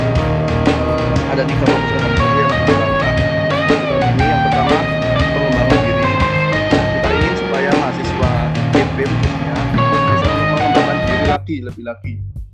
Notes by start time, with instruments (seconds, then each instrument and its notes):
Already playing: overdriven electric guitar D#2 C3, lead electric guitar D#5
0.00 tenor saxophone C#3
0.15 upright bass D#1, overdriven electric guitar D#2 A#2, tenor saxophone D#3, kick, snare, ride
0.34 tenor saxophone D#3
0.48 upright bass D#1, overdriven electric guitar D#2 A#2, snare, ride
0.65 upright bass D#1, overdriven electric guitar D#2 C3, snare, ride
0.98 upright bass A#1, overdriven electric guitar D#2 C3, snare, ride
1.16 upright bass C#2, overdriven electric guitar D#2 C#3, kick, snare, ride
1.48 upright bass A#1, overdriven electric guitar D#2 C#3, snare, ride
1.66 upright bass A#1, overdriven electric guitar D#2 C3, lead electric guitar A#4, snare, ride
1.98 upright bass C2, overdriven electric guitar D#2 C3, lead electric guitar A#4, snare, ride
2.17 upright bass D#1, overdriven electric guitar D#2 A#2, lead electric guitar C#5, kick, snare, ride
2.49 upright bass D#1, overdriven electric guitar D#2 A#2, lead electric guitar D#5, snare, ride
2.66 upright bass G1, overdriven electric guitar D#2 C3, snare, ride
2.71 lead electric guitar C#5
2.99 upright bass A#1, overdriven electric guitar D#2 C3, lead electric guitar D#5, snare, ride
3.16 upright bass G#1, overdriven electric guitar D#2 C#3, kick, snare, ride
3.49 overdriven electric guitar D#2 C#3, lead electric guitar D#5, snare, ride
3.66 upright bass G1, overdriven electric guitar D#2 C3, snare, ride
3.99 upright bass A#1, overdriven electric guitar D#2 C3, lead electric guitar F#5, snare, ride
4.18 upright bass D#1, overdriven electric guitar D#2 A#2, lead electric guitar G5, kick, snare, ride
4.51 upright bass D#1, overdriven electric guitar D#2 A#2, lead electric guitar F#5, snare, ride
4.66 upright bass D#1, overdriven electric guitar D#2 C3, lead electric guitar D5, ride
4.71 lead electric guitar D#5, snare
5.01 upright bass A#1, overdriven electric guitar D#2 C3, snare, ride
5.16 upright bass C#2, overdriven electric guitar D#2, lead electric guitar D5, kick, ride
5.20 overdriven electric guitar C#3, lead electric guitar D#5, snare
5.51 upright bass A#1, overdriven electric guitar D#2 C#3, snare, ride
5.69 upright bass A#1, overdriven electric guitar D#2 C3, lead electric guitar C#5, snare, ride
6.02 upright bass G1, overdriven electric guitar D#2 C3, lead electric guitar C5, snare, ride
6.19 upright bass G#1, overdriven electric guitar G#2 D#3, lead electric guitar C5, kick, snare, ride
6.51 upright bass G#1, overdriven electric guitar G#2 D#3, lead electric guitar D#5, snare, ride
6.70 upright bass C2, overdriven electric guitar G#2 F3, snare, ride
7.03 upright bass D#2, overdriven electric guitar G#2 F3, lead electric guitar A#4, snare, ride
7.21 upright bass C#2, overdriven electric guitar G#2 F#3, kick, snare, ride
7.53 overdriven electric guitar G#2 F#3, snare, ride
7.71 upright bass C2, overdriven electric guitar G#2 F3, snare, ride
8.04 upright bass C#2, overdriven electric guitar G#2 F3, snare, ride
8.22 upright bass D#1, overdriven electric guitar D#2 A#2, kick, snare, ride
8.54 upright bass D#1, overdriven electric guitar D#2 A#2, snare, ride
8.72 upright bass D#1, overdriven electric guitar D#2 C3, snare, ride
9.05 upright bass A#1, overdriven electric guitar D#2 C3, snare, ride
9.22 upright bass C#2, overdriven electric guitar D#2 C#3, kick, snare, ride
9.55 upright bass A#1, overdriven electric guitar D#2 C#3, snare, ride
9.73 upright bass A#1, overdriven electric guitar D#2 C3, high tom
9.78 lead electric guitar C#5
9.92 snare
10.06 upright bass G1, overdriven electric guitar D#2 C3, floor tom
10.22 upright bass G#1, overdriven electric guitar G#2 D#3, lead electric guitar D5, kick, snare, ride
10.29 lead electric guitar D#5
10.56 upright bass G#1, overdriven electric guitar G#2 D#3, snare, ride
10.61 lead electric guitar F#5
10.74 upright bass C2, overdriven electric guitar G#2 F3, snare, ride
10.79 lead electric guitar D#5
11.07 upright bass D#2, overdriven electric guitar G#2 F3, snare, ride
11.12 lead electric guitar D#5
11.24 upright bass C#2, overdriven electric guitar G#2 F#3, kick, snare, ride
11.29 lead electric guitar F#5